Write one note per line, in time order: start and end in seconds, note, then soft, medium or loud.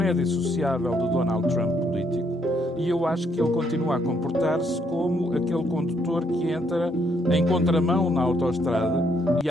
0.00 1.41 F2 soft
0.00 0.31 F3 soft
0.00 0.94 C5 soft
0.12 0.65 F4 soft
0.45 0.98 G4 soft
0.79 1.31 F4 soft
0.92 1.43 E5 medium
1.11 1.64 F3 soft
1.43 1.98 C3 soft
1.43 2.43 D5 soft
1.77 2.30 F3 soft
2.11 2.63 F4 soft
2.43 2.96 G4 soft
2.43 3.40 C5 medium
2.77 3.28 F4 soft
3.08 3.40 F3 soft
3.38 5.29 A#2 soft
3.38 4.35 A#4 medium
3.72 4.24 F3 soft
4.04 4.55 C4 soft
4.35 4.88 F4 soft
4.35 7.26 C#5 medium
4.68 5.20 C4 soft
5.00 5.52 F3 soft
5.32 5.84 A#3 soft
5.65 6.17 F3 soft
5.98 6.49 C4 soft
6.29 6.81 F4 soft
6.62 7.13 C4 soft
6.94 7.26 F3 soft
7.25 9.24 F2 soft
7.25 8.76 C5 medium
7.59 8.12 F3 soft
7.92 8.46 C4 soft
8.25 8.80 F4 soft
8.60 9.15 C4 soft
8.75 9.27 E5 medium
8.93 9.41 F3 soft
9.27 9.41 C3 soft
9.27 9.41 D5 medium